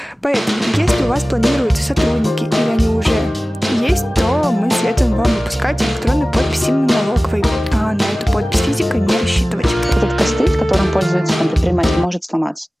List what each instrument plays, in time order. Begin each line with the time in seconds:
0.34 snare
0.47 snare
0.61 snare
0.74 mid tom
0.87 fingered electric bass A#1, upright piano A#2 F4 A#4 D5, tonewheel organ D3 F3 A#3 F4, kick, snare, closed hi-hat
1.15 fingered electric bass C2, closed hi-hat
1.43 upright piano F4 A#4 D5, snare, closed hi-hat
1.70 fingered electric bass D2, kick, closed hi-hat
1.96 fingered electric bass D#2, upright piano D#3 F4 G4 D#5, tonewheel organ D#3 G3, kick, snare, closed hi-hat
2.24 fingered electric bass D#3, upright piano F4 G4 C5, closed hi-hat
2.51 upright piano F4 G4 D#5, snare, closed hi-hat
2.79 fingered electric bass E2, kick, closed hi-hat
3.05 fingered electric bass D#2, upright piano D#3 D#4 G4 C5, tonewheel organ C4 G4, kick, snare, closed hi-hat
3.33 fingered electric bass G2, closed hi-hat
3.61 upright piano D#4 C5, snare, closed hi-hat
3.75 upright piano G4 D#5
3.89 fingered electric bass G2, upright piano A4 F5, kick, closed hi-hat
4.03 upright piano A#4 G5
4.16 fingered electric bass F2, tonewheel organ F3 A3 A4, upright piano F4 A4 C5, kick, snare, closed hi-hat
4.43 fingered electric bass F3, upright piano A4 F5, closed hi-hat
4.57 upright piano G5
4.70 upright piano C5 A5, snare, closed hi-hat
4.84 upright piano A4 F5
4.97 fingered electric bass B1, upright piano F4 D5, kick, closed hi-hat
5.12 upright piano D#4 C5
5.24 fingered electric bass A#1, upright piano A#2 F4 A#4 D5, tonewheel organ D3 A#3 F4, kick, snare, closed hi-hat
5.52 fingered electric bass C2, closed hi-hat
5.79 upright piano A4 F5, snare, closed hi-hat
6.07 fingered electric bass D2, upright piano C5 A5, kick, closed hi-hat
6.21 upright piano D5 A#5
6.33 fingered electric bass D#2, upright piano D#3 F4 G4 D#5, tonewheel organ D#3 G3 A#3, kick, snare, closed hi-hat
6.49 snare
6.61 fingered electric bass D#3, upright piano F4 G4 D#5, closed hi-hat
6.88 upright piano F4 G4 D#5, snare, closed hi-hat
7.16 fingered electric bass E2, kick, closed hi-hat
7.43 fingered electric bass D#2, upright piano D#3 D#4 G4 A#4, tonewheel organ G3 C4 G4, kick, snare, closed hi-hat
7.51 upright piano C5
7.71 fingered electric bass G2, kick, closed hi-hat
7.99 snare, closed hi-hat
8.13 upright piano G4 D#5
8.26 fingered electric bass G2, upright piano A4 F5, kick, closed hi-hat
8.40 upright piano A#4 G5
8.53 fingered electric bass F2, tonewheel organ F3 A3 A4, upright piano F4 A4 C5, kick, snare, closed hi-hat
8.67 fingered electric bass A2
8.80 fingered electric bass G2, upright piano F4 A4 D#5, closed hi-hat
8.96 fingered electric bass F2
9.07 upright piano F4 A4 C5, muted fingered electric bass stroke, snare, closed hi-hat
9.23 fingered electric bass F2
9.36 fingered electric bass F3, kick, closed hi-hat
9.63 fingered electric bass A#1, upright piano A#2 D4 F4 A#4, horn section A#3 D4 F4 A#4, alto saxophone F4, kick, snare, crash
9.91 fingered electric bass C2, kick, closed hi-hat
10.18 upright piano A#3 D4 F4, alto saxophone A4, snare, closed hi-hat
10.47 fingered electric bass D2, kick, closed hi-hat
10.73 fingered electric bass D#2, upright piano D#3 D#4 F4 G4, horn section A3 D#4 F4 A4, alto saxophone G4, kick, snare, closed hi-hat
11.01 fingered electric bass D#3, alto saxophone F4, closed hi-hat
11.29 upright piano D#4 F4 G4, snare, closed hi-hat
11.56 fingered electric bass E2, kick, closed hi-hat
11.83 fingered electric bass D#2, upright piano D#3 C4 D#4 G4, horn section G3 C4 D#4 G4, kick, snare, closed hi-hat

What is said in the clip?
Поэтому, если у вас планируются сотрудники или они уже есть, то мы советуем вам выпускать электронную подпись именно налоговой, а на эту подпись физика не рассчитывать. Этот костыль, которым пользуется там предприниматель, может сломаться.